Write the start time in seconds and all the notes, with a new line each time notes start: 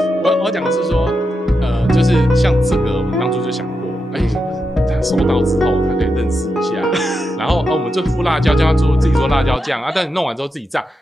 Already playing: F#3 C#4 D#4 E4 F#4 G#4 B4 C#5 D#5
0.25 C#5
0.62 A#4 B4
0.91 A#1
1.07 G#4
1.48 A#1
1.82 B2 F#3
1.89 B1 C#4 D#4 F#4
1.95 B4
2.14 A#4
2.30 B4
2.72 F#1 G#4
3.13 F#4
4.20 A#1
4.35 C#5 F#5
4.76 A#1 A#4 D#5
5.02 F#4 B4
5.10 F#3 C#4
5.15 F#1 D#4 E4
5.21 G#4 A#4
5.61 F#4
6.01 C#2
6.56 G#4
6.83 A#4
7.49 A#1
7.66 F#4
8.06 A#1
8.39 B2 F#3
8.46 B1 C#4 D#4 G#4
8.53 A#4
9.15 A#4
9.29 F#1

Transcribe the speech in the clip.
我我讲的是说，呃，就是像这个，我们当初就想过，哎、嗯是不是他收到之后，他可以认识一下，然后呃，我们就附辣椒，叫他做自己做辣椒酱啊，但你弄完之后自己炸。